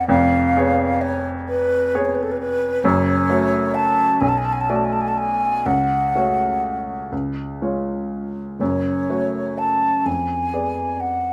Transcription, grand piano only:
Already playing: F2 B3 G#4 D5
0.08 F1 F2
0.57 B3 G#4 C#5
1.95 B3 G#4 C#5
2.84 F#1 F#2
3.29 A3 F#4 C#5
4.22 B1
4.69 A3 F#4 D5
5.66 C#2
6.15 A3 F#4 C#5
7.12 C#2
7.62 G#3 F4 C#5
8.60 F#1 F#2
9.10 A3 F#4 C#5
10.06 F2
10.53 B3 G#4 D5

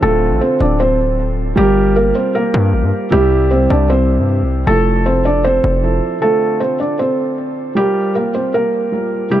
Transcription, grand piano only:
0.01 D3 C4 F4
1.56 G3 F4 A#4
3.10 C3 G3 E4
4.65 F3 E4 A4
5.82 F3 E4 A4
6.20 D3 C4 F4
7.75 G3 F4 A#4
8.92 G3 F4 A#4
9.30 C3 G3 E4

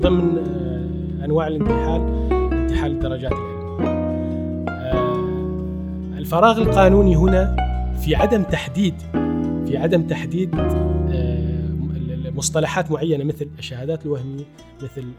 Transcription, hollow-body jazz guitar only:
0.03 D#3 F#3 C#4 F4
1.61 G#3
1.66 A#3 A#4
1.71 E4
2.31 F#4
2.51 E4
3.31 G#4 C#5
3.79 F3 B3 D#4
3.84 G#4 D#5
4.67 F5
4.92 D#3 F#3 C#4 F#4
4.97 C#5
6.60 F#3
6.66 A3 A4 D#5
6.71 D#4
7.28 F5
7.58 F#5
8.20 D5 G#5
9.14 E3 B3 D4 G#4
10.53 D#3
10.57 F#3 C#4 D#5
10.64 F4

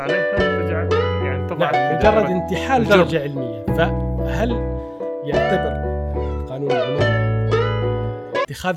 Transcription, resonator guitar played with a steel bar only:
Already playing: F#5
0.09 B4 D5
0.40 A4 D5
0.53 C#5
0.91 G#4 B4
1.73 D5 F#5
2.04 E5 G#5
5.34 D5 F#5
6.29 E5
6.70 B4 D5
7.00 A4 D5
7.14 C#5
7.51 G#4 B4
8.35 C#5 E5

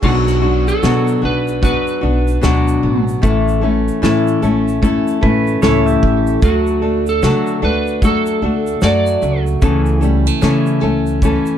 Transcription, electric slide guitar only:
0.04 F#4
0.68 A4
1.25 B4
1.65 B4
2.45 D4
6.45 F#4
7.09 A4
7.65 B4
8.05 A4
8.84 D5

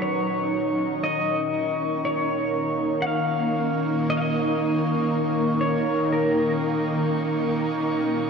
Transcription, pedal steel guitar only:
0.02 C#5
1.03 D#5
2.05 C#5
3.02 F#5
3.07 F5
4.10 D#5
4.17 F5
4.21 D#5
5.61 C#5
6.13 A#4

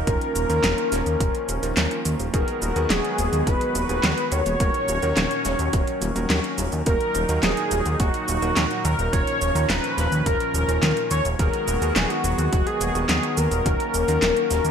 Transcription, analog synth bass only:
0.07 D#1
0.36 D#1
0.50 D#2
0.64 D#1
0.92 D#1
1.06 D#2
1.20 D#1
1.49 D#1
1.63 D#1
1.77 D#2
2.05 D#2
2.20 D#1
2.34 D#1
2.62 D#1
2.76 D#2
2.90 D#1
3.18 D#1
3.33 D#2
3.47 D#1
3.75 D#1
3.89 D#1
4.03 D#2
4.32 D#2
4.46 D#1
4.60 D#1
4.89 D#1
5.03 D#2
5.17 D#1
5.45 D#1
5.59 D#2
5.73 D#1
6.01 D#1
6.16 D#1
6.30 D#2
6.58 D#1
6.72 D#2
6.87 D#1
7.15 D#1
7.29 D#2
7.43 D#1
7.72 D#1
7.86 D#2
8.00 D#1
8.28 D#1
8.42 D#1
8.57 D#2
8.85 D#2
8.99 D#1
9.13 D#1
9.41 D#1
9.55 D#2
9.70 D#1
9.98 D#1
10.12 D#2
10.26 D#1
10.54 D#1
10.69 D#1
10.83 D#2
11.11 D#2
11.25 D#1
11.39 D#1
11.68 D#1
11.82 D#2
11.96 D#1
12.24 D#1
12.38 D#2
12.53 D#1
12.81 D#1
12.95 D#1
13.09 D#2
13.37 D#2
13.51 D#1
13.66 D#1
13.94 D#1
14.08 D#2
14.22 D#1
14.51 D#1
14.65 D#2

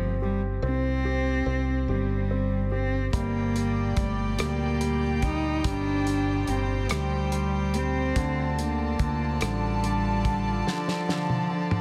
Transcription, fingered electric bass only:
Already playing: G1
0.62 C2
1.46 C2
1.88 G1
3.13 G1
3.97 G1
4.39 D2
5.64 G1
6.48 G1
6.90 D2
8.16 D2
8.99 D2
9.41 A1

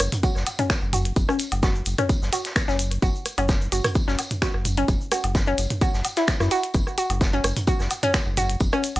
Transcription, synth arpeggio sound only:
0.23 F#4
0.59 C#4
0.93 F#4
1.29 C#4
1.63 F#4
1.98 C#4
2.33 F#4
2.68 C#4
3.02 F#4
3.38 C#4
3.72 F#4
4.08 C#4
4.42 F#4
4.78 C#4
5.12 F#4
5.47 C#4
5.82 F#4
6.17 E4
6.40 E4
6.51 F#4
6.98 F#4
7.33 C#4
7.68 F#4
8.03 C#4
8.37 F#4
8.73 C#4

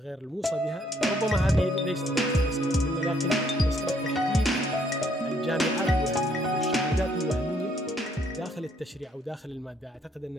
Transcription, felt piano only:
0.44 E5
1.01 D#5
1.58 C#5
2.15 B4
3.30 D#5
3.87 C#5
4.16 F#5
4.73 E5
5.01 D#5
5.87 F#5
6.16 G#5
6.44 F#5
6.73 F#5
7.30 D#5
7.87 A#4
8.44 C5

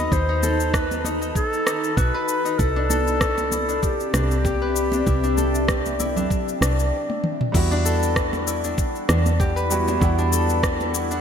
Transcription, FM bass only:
0.12 D#2
1.97 B1
2.59 C2
4.14 C2
5.07 C2
6.61 C2
7.54 E2
9.09 E2
10.02 E2

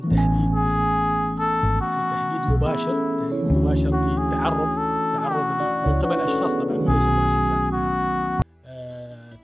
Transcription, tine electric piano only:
0.04 E3 A3
0.11 B3 C#4
0.18 G#5
2.65 B3 G#4
2.90 C#4 A4
3.32 E4 C#5
3.42 E3 A3
3.49 C#4 D4
3.56 F#4
5.60 F#4 D5
5.84 E4 C#5
6.03 D4 B4
6.27 C#4 A4
6.45 B3 G#4
6.70 A3 F#4
6.80 D#3 F#3
6.87 B3 C#4
6.94 E4
7.00 F#4

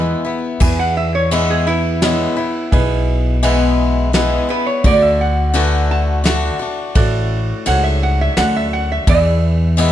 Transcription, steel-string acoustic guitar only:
Already playing: E3 G#3 B3 E4
0.25 B3 E4
0.60 E2
1.31 E3 G#3 B3 E4
1.67 B3 E4
2.02 E3 G#3 B3 E4
2.37 B3 E4
2.73 B2
3.43 E3 G#3 B3 E4
4.13 E3 G#3 B3 E4
4.49 B3 E4
4.84 D3
5.54 D3 A3 D4 F#4
6.24 D3 A3 D4 F#4
6.59 D4 F#4
6.95 A2
7.66 G#2
8.37 F#2
9.08 E2
9.77 E3 G#3 B3 E4

